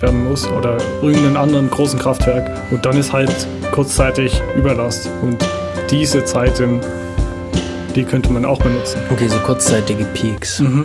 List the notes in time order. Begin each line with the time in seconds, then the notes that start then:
Already playing: D5
0.06 C3 G3 C4 D4 G4, kick, closed hi-hat
0.41 G3 C4 D4 G4 B4, closed hi-hat
0.77 G3 C4 D4 G4 C5, snare, closed hi-hat
1.13 C3 G3 C4 D4 G4 D5, snare, closed hi-hat
1.48 G3 C4 D4 G4, closed hi-hat
1.84 G3 C4 D4 G4, closed hi-hat
2.20 C3 G3 C4 D4 G4 E5, kick, closed hi-hat
2.55 G3 C4 D4 G4, closed hi-hat
2.90 G3 C4 D4 G4, snare, closed hi-hat
3.26 C3 G3 C4 D4 G4 C5, snare, closed hi-hat
3.61 G3 C4 D4 G4 D5, closed hi-hat
3.97 G3 C4 D4 G4 C5, kick, closed hi-hat
4.32 D3 F3 C4 D4 A4 C5, kick, closed hi-hat
4.40 B4
4.49 C5
4.67 F3 C4 D4 A4, closed hi-hat
5.04 F3 C4 D4 A4, closed hi-hat
5.39 D3 F3 C4 D4 A4 D5, snare, closed hi-hat
5.75 F3 C4 D4 A4 C5, closed hi-hat
6.10 F3 C4 D4 A4 C5, closed hi-hat
6.46 D3 F3 C4 D4 A4 C5, kick, closed hi-hat
6.82 F3 C4 D4 A4, closed hi-hat
7.17 F3 C4 D4 A4, kick, closed hi-hat
7.52 D3 F3 C4 D4 A4, snare, closed hi-hat
7.88 F3 C4 D4 A4, closed hi-hat
8.23 F3 C4 D4 A4, kick, closed hi-hat
8.59 C3 G3 C4 D4 G4 C5, kick, crash
8.95 G3 C4 D4 G4, closed hi-hat
9.13 C4 D4 G4
9.29 G3 C4 D4 D5, snare, closed hi-hat
9.49 C4 D4 G4
9.65 C3 G3 C4 D4 G4 C5, snare, closed hi-hat
10.01 G3 C4 D4 G4, closed hi-hat
10.20 C4 D4 G4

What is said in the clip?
werden muss oder irgendeinen anderen großen Kraftwerk und dann ist halt kurzzeitig Überlast. Und diese Zeiten, Die könnte man auch benutzen. Okay, so kurzzeitige Peaks.